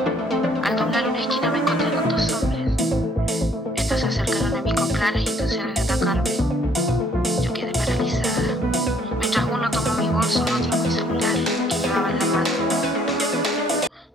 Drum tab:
HH |----------------|--o---o---o---o-|--o---o---o---oo|--o---o---o---o-|
SD |----------------|----------------|----------------|----------------|

HH |--o---o---o---oo|--o---o---o---o-|--o---o---o---oo|
SD |----------------|----o-------o---|----o----o--o---|